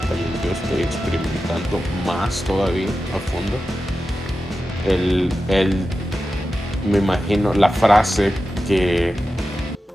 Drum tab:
HH |----------------|o-o-o-o-o-o-o-o-|o-o-o-o-o-o-----|o-o-o-o-o-o-o-o-|
SD |oo-oo-oo-oo-oooo|----o-------o---|----o-------o---|----o-------o---|
T1 |----------------|----------------|-------------o--|----------------|
T2 |----------------|----------------|--------------o-|----------------|
FT |----------------|----------------|---------------o|----------------|
BD |o---o---o---o---|o-o---o-o-o-----|o-o---o-o-o-----|o-o-o-o-o-o-o-o-|

HH |o-o-o-o-o-o-o-o-|o-o-o-o-o-o-o-o-|
SD |----o-------o---|----o-------o---|
T1 |----------------|----------------|
T2 |----------------|----------------|
FT |----------------|----------------|
BD |o-o-o-o-o-o-o-o-|o-o-o-o-o-o-o-o-|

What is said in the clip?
también yo estoy experimentando más todavía a fondo. El, el, me imagino la frase que,